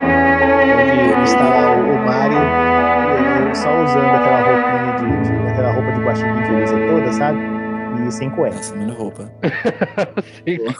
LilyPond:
<<
  \new Staff \with { instrumentName = "Grand piano" } { \time 12/8 \key a \major \tempo 4. = 44 << { e,8 <a' cis'' a''>4. <a' cis'' a''>4 e,8 <b' d'' gis''>4. <b' d'' gis''>4 | <a,, e,>1. | } \\ { r1. | r4. <e' a' cis''>1~ <e' a' cis''>8 | } >> }
  \new Staff \with { instrumentName = "Cello" } { \time 12/8 \key a \major cis'4. b8. gis16 a8 b4 cis'16 a16 b4. | a1. | }
>>